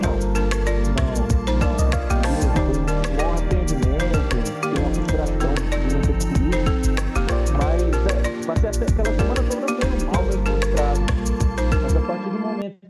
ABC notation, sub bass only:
X:1
M:4/4
L:1/16
Q:"Swing 16ths" 1/4=95
K:Gm
V:1 name="Sub bass" clef=bass
G,,,6 B,,,2 B,,,3 C,,2 B,,,2 B,,, | z6 D,,,2 F,,,3 E,,, z2 F,,,2 | F,,,6 G,,,2 F,,,3 G,,,2 F,,, B,,,2- | B,,,6 B,,,2 G,,,3 B,,, z2 D,,,2 |
G,,,6 B,,,2 B,,,3 C,, z4 |]